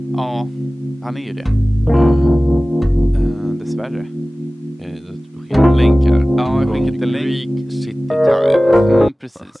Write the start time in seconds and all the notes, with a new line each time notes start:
Already playing: C#3 G#3 C4 F4
1.45 G#1
1.87 C#2 D#3 A#3
1.92 C#4 F4
2.82 F#1
5.51 C#2 C#3 G#3
5.55 C4 E4
5.64 F4
6.45 G#1
8.10 A#4 D#5
8.27 G#4 C#5
8.54 F4 C5
8.73 G#1 F4 A#4
9.01 D#4 G#4